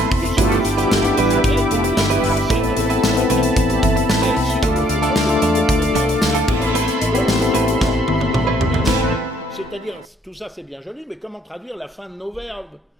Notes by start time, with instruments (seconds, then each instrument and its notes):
Already playing: tine electric piano B3 C4 E4 A4, clean electric guitar E4 B4, analog synth pad A4 E5 B5 C6
0.11 fingered electric bass F1, muted clean electric guitar stroke, kick, open hi-hat
0.24 muted clean electric guitar stroke, closed hi-hat
0.37 fingered electric bass G1, clean electric guitar G3 D4 E4 B4, analog polysynth A3 F4 A4, tine electric piano B3 D4 E4 G4, analog synth pad G4 D6, kick, closed hi-hat
0.52 closed hi-hat
0.64 fingered electric bass G1, muted clean electric guitar stroke, closed hi-hat
0.77 analog polysynth E3 D4 G4, clean electric guitar G3 D4 E4 B4, tine electric piano B3 D4 E4 G4, closed hi-hat
0.91 fingered electric bass G1, analog polysynth A3 F4 A4, snare, tambourine
1.04 tine electric piano B3 D4 E4 G4, muted clean electric guitar stroke, closed hi-hat
1.17 fingered electric bass A1, clean electric guitar G3 D4 E4 B4, analog polysynth G3 E4 B4, closed hi-hat
1.30 muted clean electric guitar stroke, closed hi-hat
1.44 fingered electric bass G1, muted clean electric guitar stroke, kick, closed hi-hat
1.57 muted clean electric guitar stroke, closed hi-hat
1.71 fingered electric bass F1, analog polysynth A3 F4 A4, closed hi-hat
1.84 muted clean electric guitar stroke, closed hi-hat
1.97 fingered electric bass G1, muted clean electric guitar stroke, snare, tambourine
2.10 analog polysynth G3 E4 B4, clean electric guitar G3 D4 E4 B4, closed hi-hat
2.24 fingered electric bass G1, open hi-hat
2.37 muted clean electric guitar stroke, closed hi-hat
2.50 fingered electric bass A1, clean electric guitar A3 C4 E4 B4, analog polysynth A3 E4 C5, tine electric piano B3 C4 E4 A4, analog synth pad A4 A5, kick, closed hi-hat
2.64 closed hi-hat
2.77 fingered electric bass A1, analog polysynth E3 C4 A4, muted clean electric guitar stroke, closed hi-hat
2.90 clean electric guitar A3 C4 E4 B4, tine electric piano B3 C4 E4 A4, closed hi-hat
3.03 fingered electric bass A1, muted clean electric guitar stroke, snare, tambourine
3.16 tine electric piano B3 C4 E4 B4, muted clean electric guitar stroke, closed hi-hat
3.30 fingered electric bass B1, analog polysynth E3 C4 B4, clean electric guitar A3 C4 E4 B4, closed hi-hat
3.43 muted clean electric guitar stroke, closed hi-hat
3.56 fingered electric bass A1, muted clean electric guitar stroke, kick, closed hi-hat
3.70 analog polysynth G3 E4 G4, muted clean electric guitar stroke, closed hi-hat
3.83 fingered electric bass G1, analog polysynth E3 C4 A4, tine electric piano E5, kick, closed hi-hat
3.96 muted clean electric guitar stroke, closed hi-hat
4.09 fingered electric bass A1, tine electric piano A5, muted clean electric guitar stroke, snare, tambourine
4.22 clean electric guitar A3 C4 E4 B4, tine electric piano G5, closed hi-hat
4.36 fingered electric bass C2, tine electric piano B5, muted clean electric guitar stroke, open hi-hat
4.49 tine electric piano E5, muted clean electric guitar stroke, closed hi-hat
4.62 fingered electric bass D2, clean electric guitar A3 D4 F4 A4, tine electric piano A3 D4 F4 A4, analog synth pad D5 F5 D6, kick, closed hi-hat
4.76 closed hi-hat
4.89 fingered electric bass D2, muted clean electric guitar stroke, closed hi-hat
5.02 tine electric piano A3 D4 F4 A4, clean electric guitar A3 D4 F4 A4, closed hi-hat
5.16 fingered electric bass D2, snare, tambourine
5.29 tine electric piano A3 D4 F4 A4, muted clean electric guitar stroke, closed hi-hat
5.42 fingered electric bass E2, clean electric guitar A3 D4 F4 A4, closed hi-hat
5.55 muted clean electric guitar stroke, closed hi-hat
5.69 fingered electric bass D2, muted clean electric guitar stroke, kick, closed hi-hat
5.82 muted clean electric guitar stroke, closed hi-hat
5.95 fingered electric bass C2, clean electric guitar A3 D4 F4 A4, closed hi-hat
6.09 muted clean electric guitar stroke, closed hi-hat
6.22 fingered electric bass D2, muted clean electric guitar stroke, snare, tambourine
6.35 clean electric guitar A3 D4 F4 A4, closed hi-hat
6.48 fingered electric bass A1, tine electric piano B3 C4 E4 A4, analog synth pad E5 B5 C6, kick, crash
6.62 muted clean electric guitar stroke, closed hi-hat
6.75 clean electric guitar A3 C4 E4 B4, closed hi-hat
6.88 closed hi-hat
7.01 fingered electric bass A1, muted clean electric guitar stroke, closed hi-hat
7.14 clean electric guitar A3 C4 E4 B4, tine electric piano B3 C4 E4 G4, closed hi-hat
7.28 fingered electric bass A1, muted clean electric guitar stroke, snare, tambourine
7.41 tine electric piano B3 C4 E4 A4, muted clean electric guitar stroke, closed hi-hat
7.54 fingered electric bass A1, clean electric guitar A3 C4 E4 B4, closed hi-hat
7.68 muted clean electric guitar stroke, closed hi-hat
7.81 fingered electric bass A1, muted clean electric guitar stroke, kick, snare
7.94 muted clean electric guitar stroke
8.08 fingered electric bass G1, high tom
8.21 muted clean electric guitar stroke, high tom
8.33 fingered electric bass A1, muted clean electric guitar stroke, mid tom
8.47 clean electric guitar A3 C4 E4 B4
8.60 fingered electric bass G1, muted clean electric guitar stroke, floor tom
8.73 muted clean electric guitar stroke, floor tom
8.87 fingered electric bass A1, analog polysynth E3 C4 B4, clean electric guitar A3 C4 E4 B4, tine electric piano B3 C4 E4 A4, analog synth pad C4 A4 B4 E5, kick, snare, crash